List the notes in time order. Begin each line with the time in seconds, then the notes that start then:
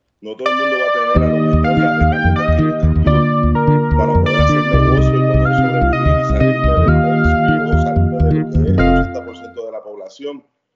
0.46 D5
1.14 D#2 D#3 A#3 D#4 G4 D#5
1.53 D#2
1.63 F5, muted fretless electric bass stroke
1.77 D#3
2.00 D#2
2.12 G5
2.24 F2
2.36 D#5
2.48 D#2
2.59 D#3
2.83 D#2
2.95 D#2
3.05 D2 D3 A#3 D4 F4 D5
3.43 D2
3.54 A#4, muted fretless electric bass stroke
3.67 D3
3.91 D2
4.15 F2
4.26 D5
4.38 D2
4.49 D3
4.72 C2 C3 C4 D#4 G4 D#5
4.86 C#2
4.97 C2 D#5
5.34 C2
5.45 F5, muted fretless electric bass stroke
5.58 C3
5.81 C2
5.93 D#5
6.05 D2
6.29 C2
6.40 C3 D#5
6.64 C2
6.77 E2
6.86 D#2 D#3 A#3 F4 G4 D#5 F5
7.24 D#2
7.35 muted fretless electric bass stroke
7.48 D#3
7.72 D#2
7.96 F2
8.20 D#2
8.31 D#3
8.54 D#2
8.67 F#2
8.78 F1 F2 C4 F4 A4 D#5 F5